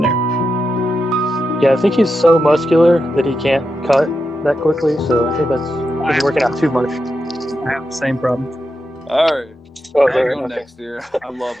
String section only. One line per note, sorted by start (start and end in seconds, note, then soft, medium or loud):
0.04 5.07 B2 medium
0.04 2.25 F#3 medium
0.04 2.25 D#4 medium
2.28 5.09 E2 medium
2.28 5.09 G3 medium
5.11 9.04 E3 medium
5.11 9.05 B3 medium
5.11 9.05 G4 medium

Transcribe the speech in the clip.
there. Yeah, I think he's so muscular that he can't cut that quickly. So I think that's he's working out too much. I have the same problem. All right. Oh, I'll there, go okay. next here. I love